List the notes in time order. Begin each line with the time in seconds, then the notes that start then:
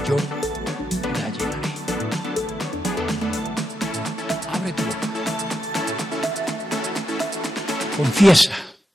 Already playing: D3 F#3 A3 B3 D4 F#4 A4 A5
0.07 A2, closed hi-hat
0.19 F#3, kick, snare, closed hi-hat
0.31 B3 D4 A4
0.43 A1 A4, open hi-hat
0.55 A1, closed hi-hat
0.67 B3 D4 C#5, kick, snare, closed hi-hat
0.79 A1 D4
0.91 A1 F#3, open hi-hat
1.03 A1 B3 D4 A4 B4, closed hi-hat
1.15 A3, kick, snare, closed hi-hat
1.27 A3
1.39 A1 B3 D4 A4, open hi-hat
1.52 A1, closed hi-hat
1.64 F#3 E4, kick, snare, closed hi-hat
1.76 open hi-hat
1.88 A1 F#3 B3 D4 A4, open hi-hat
2.00 A2, closed hi-hat
2.12 F#3, kick, snare, closed hi-hat
2.24 B3 D4 A4, closed hi-hat
2.36 A1 A4, open hi-hat
2.49 A1, closed hi-hat
2.60 B3 D4 C#5, kick, snare, closed hi-hat
2.73 E2 D4, closed hi-hat
2.85 A1 F#3 B3 D4 G#4, open hi-hat
2.97 E2 B3 D4 A4, closed hi-hat
3.09 A3, kick, snare, closed hi-hat
3.21 A3 B3 D4 A4, closed hi-hat
3.33 A1, open hi-hat
3.45 A1, closed hi-hat
3.57 C#3 E3 A3 E4 A4, kick, snare, closed hi-hat, riser, shaker
3.70 shaker
3.81 A1 A3 C#4 E4 A4, snare, open hi-hat
3.94 A2, closed hi-hat, shaker
4.06 A3, kick, snare, closed hi-hat, shaker
4.18 C#4 E4 A4, shaker
4.30 A1 E5, snare, open hi-hat
4.42 A1, closed hi-hat, shaker
4.54 A3, kick, snare, closed hi-hat, shaker
4.66 A1, shaker
4.78 A1 A3 C#4 E4 A4, snare, open hi-hat
4.91 A1, closed hi-hat, shaker
5.02 A3, kick, snare, closed hi-hat, shaker
5.15 C#4 E4 A4, shaker
5.27 A1 E5, snare, open hi-hat
5.39 A1, closed hi-hat, shaker
5.51 A3 F#4, kick, snare, closed hi-hat, shaker
5.63 open hi-hat, shaker
5.75 A1 A3 C#4 E4 A4, snare, open hi-hat
5.87 A2, closed hi-hat, shaker
5.99 A3, kick, snare, closed hi-hat, shaker
6.11 C#4 E4 A4, shaker
6.23 A1 E5, snare, open hi-hat
6.36 A1, closed hi-hat, shaker
6.48 A3, kick, snare, closed hi-hat, shaker
6.60 A1, shaker
6.72 A1 A3 C#4 E4 A4, snare, open hi-hat
6.84 A1, closed hi-hat, shaker
6.96 A3, kick, snare, closed hi-hat, shaker
7.08 C#4 E4 A4, shaker
7.20 A1 E5, snare, open hi-hat
7.32 A1, closed hi-hat, shaker
7.44 D3 F#3 A3 B3 F#4, kick, snare, closed hi-hat, shaker
7.57 snare, shaker
7.68 A1 A3 C#4 E4 A4, snare, open hi-hat
7.81 A2, snare, closed hi-hat, shaker
7.93 A3, kick, snare, closed hi-hat, shaker
8.05 snare, shaker
8.17 A1 A3 C#4 E4 A4, snare, open hi-hat
8.29 A1, snare, closed hi-hat, shaker